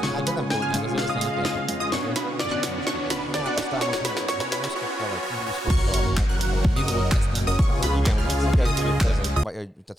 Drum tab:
CC |----------------|----------------|----------------|x---------------|
HH |--o---o---o---o-|--o---o---o---o-|--o---o---------|--o---o---o---o-|
CP |----------------|----------------|----------------|----x-------x---|
SD |o---o---o---o---|o-o-o-o-o-o-o-o-|oooooooo--------|----------------|
T1 |----------------|----------------|------------oo--|----------------|
T2 |----------------|----------------|---------------o|----------------|
BD |----------------|----------------|----------------|o---o---o---o---|

CC |----------------|
HH |--o---o---o---o-|
CP |----x-------x---|
SD |----------------|
T1 |----------------|
T2 |----------------|
BD |o---o---o---o---|